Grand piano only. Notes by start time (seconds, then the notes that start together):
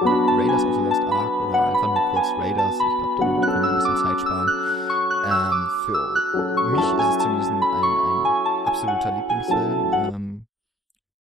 0.01 F#3 B3
0.08 D4 F#4
3.19 F#3 B3 D4
3.24 F#4
3.37 F#3
3.42 C#4
3.48 A4
6.34 F#3 C#4
6.39 A4
6.73 F#3 C#4
6.80 E4 A4
9.48 F#3 C#4 E4
9.53 A4